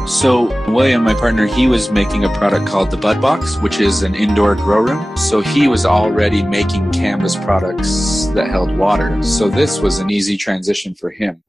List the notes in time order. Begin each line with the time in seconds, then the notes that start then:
Already playing: D#3 G3 A#3 G4 C6
0.21 G2 A#3 D#4 G4 A#5
0.35 F4
0.50 G1 G4 C#5
0.65 D#4
0.79 G2 A#3 D#4 F4 G4 D#5
0.94 A#3 D#4 G4
1.08 G#1 C3 G#3 D#4 G#4 C5 C6
1.23 G#1
1.37 C4 D#4 F4 G#4
1.52 G#1 C4 D#4 G#4 A#5
1.66 G#1 F4
1.81 D#4
1.96 G#1 C4 D#4 F4 G#4 D#5 C6
2.10 G#1 C4 D#4 G#4
2.25 G#1 C4 D#5 A#5
2.54 G#2 C4 D#4 G4 C6
2.69 F4
2.83 G#1 G4
2.98 D#4
3.12 G#2 C4 D#4 F4 G#4
3.27 C4 D#4 G4 G#4
3.41 D#2 G3 A#3 G4 D#6
3.56 D#2
3.71 A#3 D#4 F4 G4
3.85 D#2 A#3 D#4 G4 C6
4.00 D#2 F4
4.14 D#4
4.29 D#2 A#3 D#4 F4 G4 A#5
4.43 D#2 A#3 D#4 F4
4.58 D#2 C#4 A#5
4.87 D#3 A#3 D#4 G4 C6
5.02 F4
5.16 D#2 G4
5.31 D#4
5.38 G4
5.45 D#3 A#3 D#4 F4 G4
5.60 A#3 D#4 G4
5.74 F2 C3 F3 G#3 F4
5.89 F2
6.03 G#3 C4 F4
6.18 F2
6.33 F2 F4
6.62 F2 G#3 C4 F4
6.76 F2
6.91 F2 C4
7.20 F3 G#3 C4 F4
7.34 G#3 C4 D#4
7.49 F2 F4
7.78 G1 D#3 G3 A#3 D#4 G4
8.22 G1
8.37 G3 A#3 C4
8.51 G1
8.66 G1 D#4
8.95 G1 G3 A#3 D#4
9.09 G1
9.24 G1 A#3
9.53 G2 G3 A#3 C4
9.68 G3 A#3 D#4
9.82 G1 G4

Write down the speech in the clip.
So William, my partner, he was making a product called the Bud Box, which is an indoor grow room. So he was already making canvas products that held water. So this was an easy transition for him.